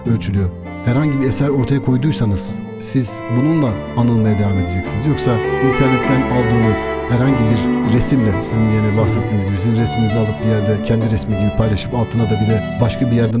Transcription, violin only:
X:1
M:2/4
L:1/16
Q:1/4=100
K:F
V:1 name="Violin"
A2 G2 A2 c2 | B8 | A4 c4 | d4 f4 |
[K:D] A4 B4 | c4 A2 G2 | F4 E4 | F4 B2 A2 |
f2 e2 d3 B | c2 e2 d2 A2 | f2 e2 d3 c |]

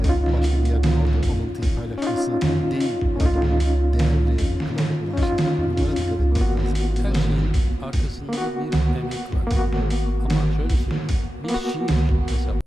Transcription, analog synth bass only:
X:1
M:4/4
L:1/16
Q:"Swing 16ths" 1/4=76
K:G#dor
V:1 name="Analog synth bass" clef=bass
C,,6 E,, z4 z E,, z3 | C,,6 E,, z4 z E,,2 E,, C,, | G,,,6 B,,, z4 z C,, z3 | G,,,6 B,,, z4 z C,,2 B,,, G,,, |]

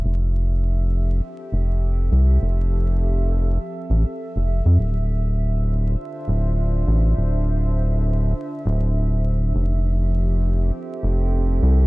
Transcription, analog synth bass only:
X:1
M:4/4
L:1/16
Q:"Swing 16ths" 1/4=101
K:F
V:1 name="Analog synth bass" clef=bass
F,,,8 z2 F,,,4 C,,2 | F,,,8 z2 A,,, z2 F,,,2 F,, | D,,,8 z2 D,,,4 A,,,2 | D,,,8 z2 D,,,6 |
F,,,8 z2 F,,,4 C,,2 |]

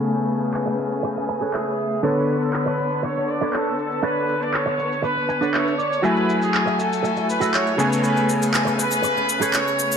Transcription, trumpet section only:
X:1
M:4/4
L:1/16
Q:1/4=120
K:Bdor
V:1 name="Trumpet section"
z12 G4 | B3 A B4 c2 d2 A4 | B3 d c4 B4 c4 | B3 G3 A4 B2 c4 |
B2 z4 B6 c4 |]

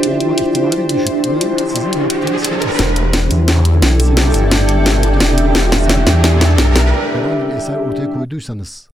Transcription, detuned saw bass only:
X:1
M:4/4
L:1/8
Q:1/4=174
K:Ephr
V:1 name="Detuned saw bass" clef=bass
z8 | z8 | E,,,3 E,,3 B,,,2- | B,,, G,,,4- G,,, E,,,2 |
E,,,3 E,,3 B,,,2 | z8 |]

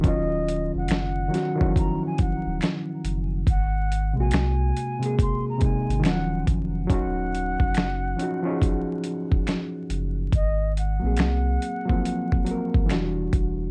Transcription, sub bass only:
X:1
M:4/4
L:1/16
Q:"Swing 16ths" 1/4=70
K:Ebdor
V:1 name="Sub bass" clef=bass
E,,,3 F,,, G,,,2 z4 z E,,, z2 G,,,2 | A,,,3 B,,, C,,2 z4 z A,,, E,,,2 F,,,2 | E,,,3 F,,, G,,,2 z4 z E,,, z2 G,,,2 | A,,,3 B,,, C,,2 z4 z A,,, =E,,,2 E,,,2 |]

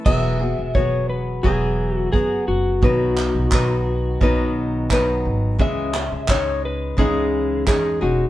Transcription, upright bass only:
X:1
M:4/4
L:1/16
Q:1/4=87
K:E
V:1 name="Upright bass" clef=bass
E,,,3 E,,, E,,,4 E,,,4 F,,,2 F,,,2 | B,,,3 B,,, B,,,4 B,,,6 G,,,2 | C,,3 C,, C,,4 C,,4 E,,2 E,,,2 |]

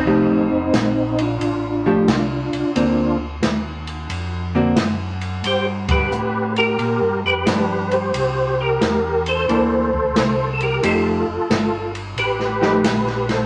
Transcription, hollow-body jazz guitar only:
X:1
M:4/4
L:1/8
Q:"Swing" 1/4=89
K:Fmix
V:1 name="Hollow-body jazz guitar"
[F,A,EG] z4 [F,A,G] z2 | [D,^A,C] z4 [D,A,C^F] z2 | z6 [F,D]2 | z4 [=E,B,D] z3 |
[F,A,EG] z4 [F,A,EG] z2 |]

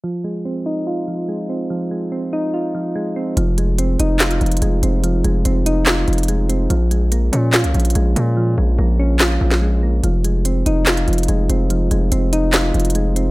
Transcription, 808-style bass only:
X:1
M:4/4
L:1/16
Q:1/4=144
K:Fm
V:1 name="808-style bass" clef=bass
z16 | z16 | F,,,6 F,,,4 F,,,2 F,,,2 F,,,2- | F,,,2 F,,,2 F,,,6 F,,,6 |
B,,,6 B,,3 C,, B,,,2 B,,,2 B,,2- | B,,2 B,,,2 B,,,6 B,,,6 | F,,,6 F,,,4 F,,,2 F,,,2 F,,,2- | F,,,2 F,,,2 F,,,6 F,,,6 |]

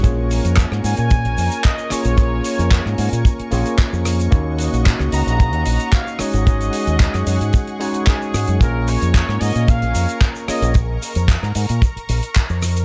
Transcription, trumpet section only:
X:1
M:4/4
L:1/16
Q:1/4=112
K:Bbm
V:1 name="Trumpet section"
z6 a a4- a e2 d2- | d8- d2 z6 | z6 b b4- b f2 e2- | e8- e2 z2 A4 |
B2 d4 e2 f4 z2 e2 | z16 |]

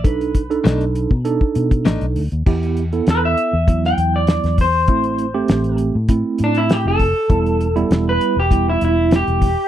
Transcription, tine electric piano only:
X:1
M:4/4
L:1/16
Q:1/4=99
K:Em
V:1 name="Tine electric piano"
[D^DA]2 z [=D^DA]4 z [=D^DA]6 z2 | [B,EG]2 z [B,EA]4 z [F,B,E]6 z2 | [A,CE]2 z [A,CG]4 z [A,CE]6 z2 | [G,B,E]2 z [G,B,E]4 z [G,B,E]6 z2 |]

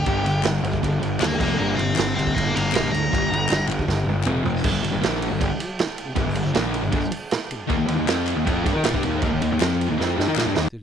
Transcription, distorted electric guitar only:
X:1
M:4/4
L:1/16
Q:1/4=157
K:Gm
V:1 name="Distorted electric guitar" clef=bass
[G,,D,G,]2 [G,,D,]2 [G,,D,]2 [G,,D,]2 [G,,D,]2 [G,,D,]2 [G,,D,G,]2 [F,,C,F,]2 | [G,,D,G,]2 [G,,D,]2 [G,,D,]2 [G,,D,]2 [G,,D,]2 [G,,D,]2 [G,,D,G,]2 [G,,D,]2 | [G,,D,G,]2 [G,,D,]2 [G,,D,]2 [G,,D,]2 [G,,D,]2 [G,,D,]2 [F,,C,F,]2 [F,,C,F,]2 | [G,,D,] [G,,D,] [G,,D,] [G,,D,] [B,,F,B,]3 [G,,D,] [G,,D,] z6 z |
[G,,D,] [G,,D,] [G,,D,] [G,,D,] [B,,F,B,]3 [G,,D,] [G,,D,] z6 z | [E,B,] [E,B,] [E,B,] [E,B,] [F,CF]3 [E,B,] [F,CF]2 [G,D] [EB] [B,F] [G,D] [E,B,E]2 | [E,B,] [E,B,] [E,B,] [E,B,] [F,CF]3 [E,B,] [F,CF]2 [G,D] [EB] [B,F] [G,D] [E,B,E]2 |]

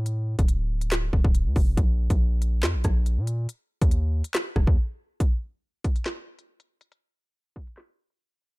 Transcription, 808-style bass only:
X:1
M:4/4
L:1/16
Q:1/4=140
K:Bb
V:1 name="808-style bass" clef=bass
A,,3 D,,,6- D,,, D,,, D,,,2 D,, F,,,2 | B,,,3 B,,,4- B,,, F,, B,,, B,,,3 B,,3 | z3 E,,4 z3 E,,, E,, z4 | z16 |
z16 |]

